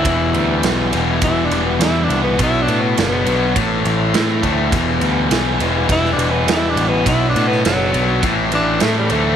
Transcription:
<<
  \new Staff \with { instrumentName = "Tonewheel organ" } { \time 4/4 \key e \minor \tempo 4 = 103 <b e' g'>1 | <b d' fis'>2 <c' e' a'>2 | <b e' g'>1 | <b d' fis'>2 <c' e' a'>2 | }
  \new Staff \with { instrumentName = "Tenor saxophone" } { \time 4/4 \key e \minor e'4 r4 \tuplet 3/2 { e'8 d'8 b8 e'8 d'8 b8 } | \tuplet 3/2 { e'8 d'8 b8 } b4 r2 | r2 \tuplet 3/2 { e'8 d'8 b8 e'8 d'8 b8 } | \tuplet 3/2 { e'8 d'8 b8 } fis4 r8 d'8 a16 g16 a8 | }
  \new Staff \with { instrumentName = "Distorted electric guitar" } { \clef bass \time 4/4 \key e \minor e,8 g8 b8 e8 g8 e8 g8 b8 | b,8 b8 d'8 fis8 a,8 e8 a8 c'8 | e,8 g8 b8 e8 g8 e8 g8 b8 | b,8 b8 d'8 fis8 a,8 e8 a8 c'8 | }
  \new Staff \with { instrumentName = "Overdriven electric guitar" } { \clef bass \time 4/4 \key e \minor <e, b, e>4. <e, b, e>2~ <e, b, e>8 | <b, fis b>4. <b, fis b>8 <a, e a>4. <a, e a>8 | <e, b, e>4. <e, b, e>2~ <e, b, e>8 | <b, fis b>4. <b, fis b>8 <a, e a>4. <a, e a>8 | }
  \new Staff \with { instrumentName = "Picked electric bass" } { \clef bass \time 4/4 \key e \minor e,,8 d,8 b,,8 e,,8 e,,8 e,,8 e,8 c,8 | b,,8 a,8 fis,,8 b,,8 a,,8 a,,8 a,8 d,8 | e,,8 d,8 b,,8 e,,8 e,,8 e,,8 e,8 a,,8 | b,,8 a,8 fis,,8 b,,8 a,,8 a,,8 a,8 d,8 | }
  \new DrumStaff \with { instrumentName = "Drums" } \drummode { \time 4/4 <bd cymr>8 cymr8 <cymr sn>8 cymr8 <bd cymr>8 cymr8 <cymr sn>8 cymr8 | <bd cymr>8 cymr8 <cymr sn>8 cymr8 <bd cymr>8 cymr8 <cymr sn>8 <bd cymr>8 | <bd cymr>8 cymr8 <cymr sn>8 cymr8 <bd cymr>16 sn16 cymr8 <cymr sn>8 cymr8 | <bd cymr>8 cymr16 sn16 <cymr sn>8 cymr8 <bd cymr>8 cymr8 <cymr sn>8 cymr8 | }
>>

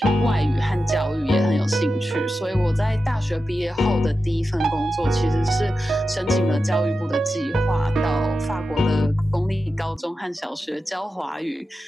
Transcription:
<<
  \new Staff \with { instrumentName = "Upright piano" } { \time 12/8 \key gis \minor \tempo 4. = 48 << { <g'' gis''>4 dis''8 cis''8 b'8 <ais' b'>2 r4 <g'' gis''>8~ | <g'' gis''>8 fis''8 dis''8 cis''8 dis''8 cis''8 b'8 <ais dis'>4 r4. | } \\ { <b fis' ais'>1. | <b fis' ais'>1. | } >> }
  \new Staff \with { instrumentName = "Clean electric guitar" } { \time 12/8 \key gis \minor <gis b fis' ais'>8 r4 <gis b fis' ais'>8 r2 r8 <gis b fis' ais'>8 r4 | r4. <gis b fis' ais'>8 r2 r8 <gis b fis' ais'>8 r4 | }
  \new Staff \with { instrumentName = "Fingered electric bass" } { \clef bass \time 12/8 \key gis \minor gis,,4. gis,4. gis,,4. gis,,4. | gis,,4. gis,4. gis,,4. gis,,4. | }
>>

